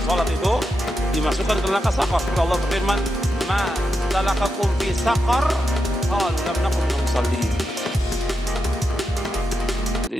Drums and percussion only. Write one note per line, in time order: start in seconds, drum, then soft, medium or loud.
0.01 high bongo medium
0.10 closed hi-hat medium
0.10 ride medium
0.10 tambourine medium
0.18 snare medium
0.18 closed hi-hat soft
0.27 closed hi-hat medium
0.27 ride medium
0.27 tambourine soft
0.27 high bongo loud
0.36 closed hi-hat soft
0.44 kick loud
0.44 closed hi-hat medium
0.44 ride medium
0.44 tambourine medium
0.53 high bongo medium
0.62 snare loud
0.62 closed hi-hat medium
0.62 ride medium
0.71 kick medium
0.79 closed hi-hat medium
0.79 ride medium
0.79 tambourine medium
0.87 snare medium
0.87 high bongo loud
0.97 closed hi-hat medium
0.97 ride medium
1.14 closed hi-hat medium
1.14 ride medium
1.14 tambourine medium
1.14 high bongo loud
1.23 closed hi-hat soft
1.32 snare loud
1.32 closed hi-hat medium
1.32 ride medium
1.41 snare medium
1.41 high bongo medium
1.49 closed hi-hat medium
1.49 ride medium
1.49 tambourine medium
1.58 snare medium
1.58 closed hi-hat soft
1.67 closed hi-hat medium
1.67 ride medium
1.67 tambourine soft
1.67 high bongo loud
1.76 closed hi-hat soft
1.84 kick loud
1.84 closed hi-hat medium
1.84 ride medium
1.84 tambourine medium
1.94 high bongo medium
2.02 snare loud
2.02 closed hi-hat medium
2.02 ride medium
2.10 kick medium
2.10 snare soft
2.19 closed hi-hat medium
2.19 ride medium
2.19 tambourine medium
2.28 high bongo loud
2.36 kick loud
2.36 closed hi-hat medium
2.36 ride medium
2.54 closed hi-hat medium
2.54 ride medium
2.54 tambourine medium
2.54 high bongo medium
2.63 closed hi-hat soft
2.71 snare loud
2.71 closed hi-hat medium
2.71 ride medium
2.80 high bongo medium
2.89 closed hi-hat medium
2.89 ride medium
2.89 tambourine medium
2.97 snare medium
2.97 closed hi-hat soft
3.06 closed hi-hat medium
3.06 ride medium
3.06 tambourine soft
3.06 high bongo medium
3.15 closed hi-hat soft
3.23 kick loud
3.23 closed hi-hat medium
3.23 ride medium
3.23 tambourine medium
3.32 high bongo medium
3.41 snare loud
3.41 closed hi-hat medium
3.41 ride medium
3.50 kick medium
3.58 closed hi-hat medium
3.58 ride medium
3.58 tambourine medium
3.67 snare medium
3.67 high bongo medium
3.76 closed hi-hat loud
3.76 ride medium
3.93 closed hi-hat medium
3.93 ride medium
3.93 tambourine medium
3.93 high bongo medium
4.02 closed hi-hat soft
4.11 snare loud
4.11 closed hi-hat medium
4.11 ride medium
4.20 high bongo medium
4.28 closed hi-hat medium
4.28 ride medium
4.28 tambourine medium
4.37 snare medium
4.37 closed hi-hat soft
4.45 closed hi-hat medium
4.45 ride medium
4.45 tambourine soft
4.45 high bongo medium
4.54 closed hi-hat soft
4.63 kick loud
4.63 closed hi-hat medium
4.63 ride medium
4.63 tambourine medium
4.72 high bongo medium
4.80 snare loud
4.80 closed hi-hat medium
4.80 ride medium
4.89 kick medium
4.89 snare soft
4.98 closed hi-hat medium
4.98 ride medium
4.98 tambourine medium
5.07 high bongo medium
5.15 kick loud
5.15 closed hi-hat loud
5.15 ride medium
5.33 closed hi-hat medium
5.33 ride medium
5.33 tambourine medium
5.33 high bongo loud
5.42 closed hi-hat soft
5.50 snare loud
5.50 closed hi-hat loud
5.50 ride medium
5.58 high bongo medium
5.68 closed hi-hat medium
5.68 ride medium
5.68 tambourine medium
5.76 snare medium
5.76 closed hi-hat soft
5.85 closed hi-hat loud
5.85 ride medium
5.85 tambourine soft
5.85 high bongo medium
5.94 closed hi-hat soft
6.03 kick loud
6.03 closed hi-hat medium
6.03 ride medium
6.03 tambourine medium
6.11 high bongo medium
6.20 snare loud
6.20 closed hi-hat loud
6.20 ride medium
6.29 kick medium
6.37 closed hi-hat medium
6.37 ride medium
6.37 tambourine medium
6.46 snare medium
6.46 high bongo medium
6.55 closed hi-hat loud
6.55 ride medium
6.72 closed hi-hat medium
6.72 ride medium
6.72 tambourine medium
6.72 high bongo medium
6.81 closed hi-hat soft
6.90 snare loud
6.90 closed hi-hat loud
6.90 ride medium
6.98 snare medium
6.98 high bongo medium
7.07 closed hi-hat medium
7.07 ride medium
7.07 tambourine medium
7.16 snare medium
7.16 closed hi-hat soft
7.24 closed hi-hat loud
7.24 ride medium
7.24 tambourine soft
7.24 high bongo medium
7.34 closed hi-hat soft
7.42 kick loud
7.42 closed hi-hat medium
7.42 ride medium
7.42 tambourine medium
7.51 tambourine soft
7.51 high bongo medium
7.60 snare loud
7.60 closed hi-hat loud
7.60 ride medium
7.68 snare soft
7.77 closed hi-hat medium
7.77 ride medium
7.77 tambourine medium
7.86 snare medium
7.86 high bongo loud
7.95 kick loud
7.95 closed hi-hat loud
7.95 crash medium
7.95 ride medium
8.12 closed hi-hat medium
8.12 ride soft
8.12 tambourine medium
8.12 high bongo medium
8.21 closed hi-hat soft
8.29 snare loud
8.29 closed hi-hat loud
8.29 ride medium
8.38 high bongo medium
8.47 closed hi-hat medium
8.47 ride medium
8.47 tambourine medium
8.56 snare medium
8.56 closed hi-hat soft
8.64 closed hi-hat loud
8.64 ride medium
8.64 tambourine soft
8.64 high bongo medium
8.73 closed hi-hat soft
8.82 kick loud
8.82 closed hi-hat medium
8.82 ride medium
8.82 tambourine medium
8.90 high bongo medium
8.99 snare loud
8.99 closed hi-hat loud
8.99 ride medium
9.08 kick medium
9.17 closed hi-hat medium
9.17 ride medium
9.17 tambourine medium
9.25 snare medium
9.25 high bongo loud
9.34 closed hi-hat medium
9.34 ride medium
9.51 closed hi-hat medium
9.51 ride medium
9.51 tambourine medium
9.51 high bongo medium
9.60 closed hi-hat soft
9.69 snare loud
9.69 closed hi-hat loud
9.69 ride medium
9.78 high bongo medium
9.86 closed hi-hat medium
9.86 ride medium
9.86 tambourine medium
9.95 snare medium
9.95 closed hi-hat soft
10.04 closed hi-hat medium
10.04 ride medium
10.04 tambourine soft
10.04 high bongo medium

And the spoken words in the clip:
salat itu dimasukkan ke neraka sakar. Seperti Allah berfirman, "Ma salakakum fi sakar?" Qalu lam nakum minal musallin. Jadi